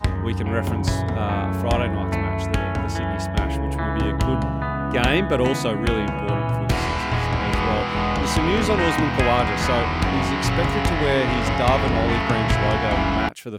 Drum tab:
CC |----------------|----------------|x---------------|----------------|
T2 |----o-----------|----o---------oo|--o--------oo---|--o--------oo---|
FT |o--o-o--o-o--o--|o--o-o--o-o--o--|o--o---ooo-o-oo-|o--o---ooo-o-oo-|
BD |o---o---o---o---|o---o---o---o---|o---o---o---o---|o---o---o---o---|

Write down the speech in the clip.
we can reference uh, Friday night's match, the the Sydney Smash, which will be a good game, but also really important for the Sixers as well. There's some news on Usman Khawaja. So he's expected to wear his Darwin Olive Branch logo in a match for the